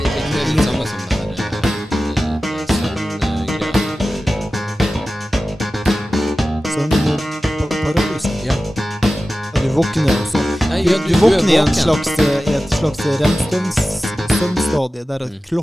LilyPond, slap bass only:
\new Staff \with { instrumentName = "Slap bass" } { \clef bass \time 4/4 \key dis \minor \tempo 4 = 114 gis,,8 gis,8 gis,,16 gis,,16 gis,8 gis,,8 gis,16 gis,16 gis,8 d,8 | dis,8 dis8 dis,16 dis,16 dis8 dis,8 dis16 dis16 dis8 g,,8 | gis,,8 gis,8 gis,,16 gis,,16 gis,8 gis,,8 gis,16 gis,16 gis,8 d,8 | dis,8 dis8 dis,16 dis,16 dis8 dis8 dis8 dis8 g,,8 |
gis,,8 gis,8 gis,,16 gis,,16 gis,8 gis,,8 gis,16 gis,16 gis,8 d,8 | dis,8 dis8 dis,16 dis,16 dis8 dis,8 dis16 dis16 dis8 g,,8 | gis,,8 gis,8 gis,,16 gis,,16 gis,8 gis,,8 gis,16 gis,16 gis,8 d,8 | }